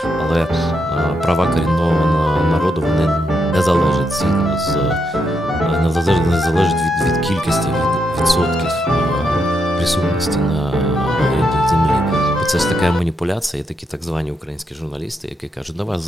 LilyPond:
<<
  \new Staff \with { instrumentName = "Violin" } { \time 4/4 \key a \minor \tempo 4 = 129 r1 | r1 | r1 | r2. r8 b''16 d'''16 |
e'''8 c'''4 c'''8 f'''8 e'''8 d'''8 c'''16 d'''16~ | d'''4.~ d'''16 r4. r16 g''16 b''16 | c'''8 a''4 a''8 d'''8 c'''8 b''8 a''16 b''16 | }
  \new Staff \with { instrumentName = "Bandoneon" } { \time 4/4 \key a \minor c''8. d''8. e''8 f''8 e''8 d''8 c''8~ | c''8. b'8. c''8 d''8 e''8 d''8 c''8~ | c''8. d''8. e''4 fis''8 e''16 d''8 fis''16 | e''16 f''8 g''16 a''8 f''16 g''16 gis''4. b'16 d''16 |
e''8 c''4 c''8 f''8 e''8 d''8 c''16 d''16~ | d''4.~ d''16 r4. r16 g'16 b'16 | c''8 a'4 a'8 d''8 c''8 b'8 a'16 b'16 | }
  \new Staff \with { instrumentName = "Grand piano" } { \clef bass \time 4/4 \key a \minor <a,, a, e a c' g'>8 r8 <e,, e, e a c' g'>8 r8 <e, e gis b gis'>8 r8 <b,, b, e gis b gis'>8 r8 | <f, f c' d' a'>8 r8 <f, f c' d' a'>8 r8 <g,, g, g a d' a'>8 r8 <d, d g a d' a'>8 r8 | <c, c g c' e' a'>8 r8 <g,, g, g c' e' a'>8 r8 <d, d fis a d' a'>8 r8 <a,, a, fis a d' a'>8 r32 cis,32 d,32 dis,32 | <e, e a b a'>8 r8 <b,, b, e a b a'>8 r8 <e, e gis b gis'>8 r8 <b,, b, e gis b gis'>8 r8 |
<a,, a, e a c' g'>4. <e,, e, e a c' g'>8 <e, e gis b gis'>8 r8 <b,, b, e gis b gis'>8 r32 d,32 dis,32 e,32 | <f, f c' d' a'>4. <f, f c' d' a'>8 <g,, g, g a d' a'>8 r8 <d, d g a d' a'>8 r32 a,,32 bes,,32 b,,32 | <c, c g c' e' a'>4. <g,, g, g c' e' a'>8 <d, d fis a d' a'>8 r8 <a,, a, fis a d' a'>8 r8 | }
>>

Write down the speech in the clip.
Але е, права корінного народу вони не залежать згідно з е, не залежать від від кількості, від відсотків присутності на рідній землі. Бо це ж така маніпуляція, і такі так звані українські журналісти, які кажуть, да вас